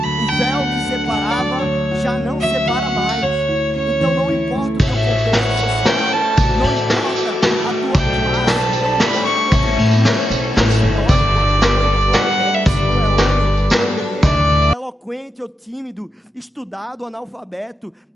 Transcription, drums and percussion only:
4.79 kick medium
4.79 ride medium
4.79 tambourine medium
5.18 tambourine medium
5.32 snare medium
5.32 ride medium
5.32 tambourine soft
5.44 tambourine soft
5.57 tambourine medium
5.85 snare medium
5.85 ride medium
5.98 tambourine medium
6.37 kick loud
6.37 ride medium
6.37 tambourine loud
6.64 ride medium
6.76 tambourine medium
6.90 snare medium
6.90 ride medium
6.90 tambourine soft
7.03 tambourine soft
7.16 tambourine medium
7.42 snare medium
7.42 ride medium
7.95 kick loud
7.95 ride medium
7.95 tambourine medium
8.34 tambourine medium
8.47 snare medium
8.47 ride medium
8.47 tambourine soft
8.60 tambourine soft
8.73 tambourine medium
9.00 snare medium
9.00 ride medium
9.13 tambourine medium
9.52 kick loud
9.52 ride medium
9.52 tambourine medium
9.79 ride medium
9.91 tambourine medium
10.05 snare medium
10.05 ride medium
10.18 tambourine soft
10.31 tambourine medium
10.57 snare medium
10.57 ride medium
10.70 tambourine medium
11.09 kick loud
11.09 closed hi-hat medium
11.09 tambourine medium
11.36 tambourine soft
11.49 tambourine soft
11.62 snare medium
11.62 closed hi-hat medium
11.62 tambourine medium
12.01 tambourine soft
12.13 snare medium
12.13 closed hi-hat medium
12.13 tambourine medium
12.66 kick loud
12.66 closed hi-hat medium
12.66 tambourine loud
12.92 tambourine soft
13.05 tambourine soft
13.18 snare medium
13.18 closed hi-hat medium
13.18 tambourine loud
13.57 tambourine soft
13.70 snare loud
13.70 closed hi-hat medium
13.70 tambourine medium
14.23 kick loud
14.23 closed hi-hat medium
14.23 tambourine medium
14.49 tambourine soft
14.62 tambourine soft

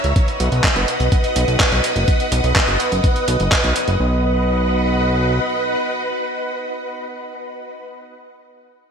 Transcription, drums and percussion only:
0.04 closed hi-hat soft
0.16 kick loud
0.16 closed hi-hat medium
0.28 closed hi-hat soft
0.40 closed hi-hat medium
0.52 closed hi-hat soft
0.64 kick loud
0.64 clap loud
0.64 closed hi-hat medium
0.76 closed hi-hat soft
0.88 closed hi-hat medium
1.00 closed hi-hat soft
1.12 kick loud
1.12 closed hi-hat medium
1.24 closed hi-hat soft
1.36 closed hi-hat medium
1.48 closed hi-hat soft
1.60 kick loud
1.60 clap loud
1.60 closed hi-hat medium
1.72 closed hi-hat soft
1.84 closed hi-hat loud
1.96 closed hi-hat soft
2.08 kick loud
2.08 closed hi-hat medium
2.20 closed hi-hat soft
2.32 closed hi-hat medium
2.44 closed hi-hat soft
2.56 kick loud
2.56 clap loud
2.56 closed hi-hat medium
2.68 closed hi-hat soft
2.80 closed hi-hat medium
2.92 closed hi-hat soft
3.04 kick loud
3.04 closed hi-hat medium
3.16 closed hi-hat soft
3.28 closed hi-hat loud
3.40 closed hi-hat soft
3.52 kick medium
3.52 clap loud
3.52 closed hi-hat medium
3.64 closed hi-hat soft
3.76 closed hi-hat medium
3.88 closed hi-hat soft

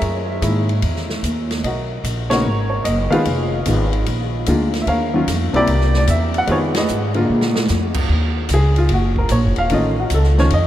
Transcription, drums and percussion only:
0.01 kick soft
0.01 ride medium
0.42 kick soft
0.42 hi-hat pedal medium
0.42 ride medium
0.69 ride soft
0.82 kick soft
0.82 ride medium
0.96 snare soft
1.09 snare medium
1.23 kick soft
1.23 hi-hat pedal medium
1.23 ride medium
1.51 snare medium
1.51 ride soft
1.64 kick soft
1.64 ride medium
2.04 kick soft
2.04 hi-hat pedal medium
2.04 ride medium
2.31 snare medium
2.31 ride medium
2.85 kick soft
2.85 hi-hat pedal medium
2.85 ride medium
3.12 ride soft
3.25 kick soft
3.25 ride medium
3.66 kick soft
3.66 hi-hat pedal medium
3.66 ride medium
3.93 ride soft
4.06 kick soft
4.06 ride medium
4.46 kick soft
4.46 hi-hat pedal medium
4.46 ride medium
4.74 snare soft
4.74 ride soft
4.87 kick soft
4.87 ride medium
5.27 kick soft
5.27 snare soft
5.27 hi-hat pedal medium
5.27 ride medium
5.54 kick soft
5.54 ride soft
5.67 kick soft
5.67 ride medium
5.81 snare soft
5.94 snare medium
6.07 kick soft
6.07 hi-hat pedal medium
6.07 ride medium
6.34 ride soft
6.47 kick soft
6.47 ride medium
6.75 snare medium
6.75 ride medium
6.88 hi-hat pedal medium
7.14 ride soft
7.41 snare medium
7.55 snare medium
7.68 snare medium
7.68 hi-hat pedal medium
7.94 kick medium
7.94 crash medium
8.09 kick soft
8.49 kick soft
8.49 hi-hat pedal medium
8.49 ride medium
8.76 ride soft
8.89 kick soft
8.89 ride medium
9.16 kick medium
9.29 kick soft
9.29 hi-hat pedal medium
9.29 ride medium
9.56 ride soft
9.70 kick soft
9.70 ride medium
10.10 kick soft
10.10 hi-hat pedal medium
10.10 ride medium
10.23 snare soft
10.38 snare soft
10.50 kick soft
10.50 ride medium

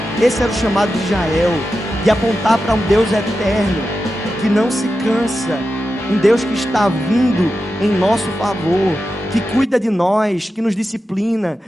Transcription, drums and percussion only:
0.17 snare loud
0.17 open hi-hat medium
0.36 kick medium
0.55 kick loud
0.55 open hi-hat medium
0.94 snare loud
0.94 open hi-hat medium
1.14 kick medium
1.33 kick loud
1.33 open hi-hat medium
1.72 snare loud
1.72 open hi-hat medium
1.91 kick medium
2.10 kick loud
2.10 open hi-hat medium
2.49 snare loud
2.49 open hi-hat medium
2.69 kick medium
2.87 kick loud
2.87 open hi-hat medium
3.27 snare loud
3.27 open hi-hat medium
3.46 kick medium
3.65 kick loud
3.65 snare medium
4.04 snare loud
4.24 snare loud

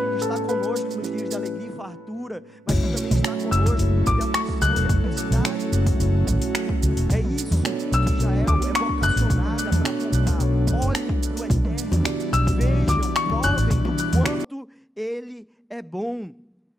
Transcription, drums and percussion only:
0.22 shaker medium
0.36 shaker soft
0.49 shaker soft
0.63 shaker soft
0.76 shaker medium
0.91 shaker soft
1.04 shaker soft
1.18 shaker soft
1.31 shaker medium
1.45 shaker soft
2.69 kick loud
2.69 open hi-hat soft
2.69 crash medium
2.69 shaker soft
2.83 mid tom medium
2.97 shaker medium
3.11 mid tom medium
3.11 open hi-hat medium
3.11 shaker soft
3.24 finger snap loud
3.24 open hi-hat medium
3.24 shaker soft
3.40 shaker soft
3.52 shaker medium
3.66 kick loud
3.66 open hi-hat medium
3.66 shaker soft
3.79 open hi-hat soft
3.79 shaker soft
4.06 kick loud
4.06 shaker medium
4.21 open hi-hat medium
4.21 shaker soft
4.34 finger snap loud
4.34 open hi-hat soft
4.34 shaker soft
4.49 kick medium
4.62 shaker medium
4.76 open hi-hat medium
4.76 shaker soft
4.89 kick loud
4.89 open hi-hat soft
4.89 shaker soft
5.04 mid tom medium
5.17 shaker medium
5.32 mid tom medium
5.32 open hi-hat medium
5.32 shaker soft
5.45 finger snap loud
5.45 open hi-hat soft
5.45 shaker soft
5.60 shaker soft
5.73 shaker medium
5.86 kick loud
5.86 open hi-hat medium
5.86 shaker soft
6.00 open hi-hat soft
6.00 shaker soft
6.27 kick medium
6.27 mid tom medium
6.27 shaker medium
6.42 open hi-hat medium
6.42 shaker soft
6.55 finger snap loud
6.55 open hi-hat soft
6.55 shaker soft
6.69 kick loud
6.83 shaker medium
6.97 open hi-hat medium
6.97 shaker soft
7.10 kick loud
7.10 open hi-hat soft
7.10 shaker soft
7.25 mid tom medium
7.38 shaker medium
7.52 mid tom medium
7.52 open hi-hat medium
7.52 shaker soft
7.65 finger snap loud
7.65 open hi-hat soft
7.65 shaker medium
7.79 shaker soft
7.93 shaker medium
8.07 kick loud
8.07 open hi-hat medium
8.07 shaker soft
8.20 open hi-hat soft
8.20 shaker soft
8.47 kick loud
8.47 shaker medium
8.62 open hi-hat medium
8.62 shaker soft
8.75 finger snap loud
8.75 open hi-hat soft
8.75 shaker soft
8.89 kick medium
9.03 shaker medium
9.17 open hi-hat medium
9.17 shaker soft
9.30 kick loud
9.30 open hi-hat soft
9.30 shaker soft
9.45 mid tom medium
9.58 shaker medium
9.72 mid tom medium
9.72 open hi-hat soft
9.72 shaker soft
9.85 finger snap loud
9.85 open hi-hat soft
9.85 shaker soft
10.00 shaker soft
10.13 shaker medium
10.27 kick loud
10.27 open hi-hat medium
10.27 shaker soft
10.40 open hi-hat soft
10.40 shaker soft
10.67 kick medium
10.67 mid tom medium
10.67 shaker medium
10.82 open hi-hat medium
10.82 shaker soft
10.95 finger snap loud
10.95 open hi-hat soft
10.95 shaker soft
11.09 kick loud
11.23 shaker medium
11.37 open hi-hat medium
11.37 shaker soft
11.50 kick loud
11.50 open hi-hat soft
11.50 high bongo medium
11.50 shaker soft
11.65 mid tom medium
11.78 shaker medium
11.92 mid tom medium
11.92 open hi-hat soft
11.92 high bongo medium
11.92 shaker soft
12.04 finger snap loud
12.04 open hi-hat soft
12.04 high conga medium
12.04 shaker soft
12.20 shaker soft
12.33 shaker medium
12.47 kick loud
12.47 open hi-hat medium
12.47 high bongo soft
12.47 shaker soft
12.61 open hi-hat soft
12.61 shaker soft
12.88 kick loud
12.88 high bongo medium
12.88 high conga medium
12.88 shaker medium
13.03 open hi-hat soft
13.03 shaker soft
13.16 finger snap medium
13.16 open hi-hat soft
13.16 shaker soft
13.30 kick medium
13.30 high conga medium
13.43 high bongo soft
13.43 shaker medium
13.58 open hi-hat medium
13.58 shaker soft
13.70 kick loud
13.70 open hi-hat soft
13.70 shaker soft
13.85 mid tom medium
13.85 high bongo medium
13.98 shaker medium
14.13 mid tom medium
14.13 open hi-hat medium
14.13 shaker soft
14.25 finger snap loud
14.25 open hi-hat soft
14.25 high conga medium
14.25 shaker soft
14.39 high bongo medium
14.39 shaker soft

